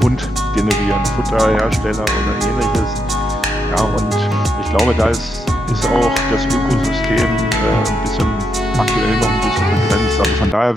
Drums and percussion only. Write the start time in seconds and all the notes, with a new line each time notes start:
0.01 kick, low conga, shaker
0.23 shaker
0.36 shaker
0.57 shaker
0.71 finger snap, shaker
1.05 muted conga, low conga, shaker
1.25 shaker
1.39 muted conga, shaker
1.59 finger snap
1.72 kick, muted conga, low conga, shaker
1.93 high conga, shaker
2.07 finger snap, shaker
2.27 high conga
2.41 shaker
2.62 shaker
2.75 kick, low conga, shaker
2.96 shaker
3.10 shaker
3.29 shaker
3.44 finger snap, shaker
3.77 muted conga, low conga, shaker
3.98 shaker
4.11 high conga, shaker
4.32 muted conga
4.45 kick, shaker
4.65 shaker
4.79 finger snap, high conga, shaker
4.99 kick, shaker
5.13 high conga, shaker
5.34 shaker
5.47 kick, low conga, shaker
5.68 mid tom, shaker
5.82 shaker
6.02 shaker
6.16 finger snap, shaker
6.50 muted conga, low conga, shaker
6.70 mid tom, shaker
6.83 muted conga, shaker
7.04 finger snap
7.17 kick, muted conga, low conga, shaker
7.37 high conga, shaker
7.52 finger snap, shaker
7.71 mid tom, high conga
7.85 shaker
8.06 shaker
8.20 kick, low conga, shaker
8.40 shaker
8.54 shaker
8.74 mid tom, shaker
8.88 finger snap, shaker
9.22 muted conga, low conga, shaker
9.42 shaker
9.56 high conga, shaker
9.76 mid tom, muted conga
9.90 kick, shaker
10.11 shaker
10.25 finger snap, high conga, shaker
10.45 kick